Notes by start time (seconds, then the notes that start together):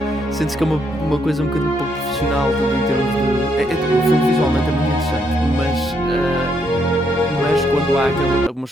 Already playing: C#2 C#3 G#3 C#4 C#5
0.20 A#3
0.59 C4
1.00 C#4
1.37 C#2 F4
1.78 C#5 F5 G#5
2.17 C#2 A#4
2.56 C#5 F5 G#5
2.94 C#2 G#4
3.31 C#5 F5 G#5
3.68 D#2 F#4 C5 F#5 G#5
4.06 C5 F#5 G#5
4.42 D#2 D#4
4.79 C5 F#5 G#5
5.16 D#2
5.52 C5 F#5 G#5
5.88 F1 F2 F4
6.26 C#5 F5 G#5
6.66 F1 F2 A#4
7.03 C#5 F5 G#5
7.39 F1 F2 G#4
7.74 C#5 F5 G#5
8.09 C#2 C#3 F4 C#5 F5 G#5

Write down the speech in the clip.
sente-se que é uma, uma coisa um bocadinho pouco profissional, tanto em termos de. É, é, o filme visualmente é muito interessante, mas. Uh, mas quando há algumas